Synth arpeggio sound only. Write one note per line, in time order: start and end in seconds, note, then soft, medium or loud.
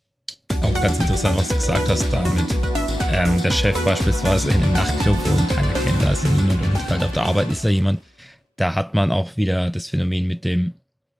0.50 0.58 D4 medium
0.75 0.86 F#4 medium
0.88 0.92 D4 medium
1.13 1.17 G4 medium
1.25 1.33 D4 loud
1.63 1.73 B4 loud
1.75 1.80 D4 medium
2.00 2.08 D4 medium
2.25 2.36 F#4 medium
2.38 2.42 D4 medium
2.63 2.67 B4 medium
2.75 2.83 D4 loud
3.13 3.23 D5 loud
3.25 3.30 D4 medium
3.50 3.58 D4 medium
3.75 3.86 A4 medium
3.88 3.92 D4 medium
4.13 4.17 B4 medium
4.25 4.33 D4 loud
4.63 4.73 D5 medium
4.75 4.80 D4 medium
5.00 5.08 D4 medium
5.25 5.36 A4 medium
5.38 5.42 D4 medium
5.63 5.73 D5 loud
5.75 5.80 D4 medium
6.00 6.08 D4 medium
6.25 6.36 A4 medium
6.38 6.42 D4 medium
6.63 6.73 D5 loud
6.75 6.80 D4 medium
7.13 7.23 D5 loud
7.25 7.30 D4 medium
7.63 7.73 D5 loud
7.88 7.98 D5 loud
8.13 8.23 D5 loud
8.38 8.48 D5 loud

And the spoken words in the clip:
Auch ganz interessant, was du gesagt hast, damit ähm, der Chef beispielsweise in einem Nachtclub, wo ihn keiner kennt, da ist niemand und halt auf der Arbeit ist da jemand. Da hat man auch wieder das Phänomen mit dem,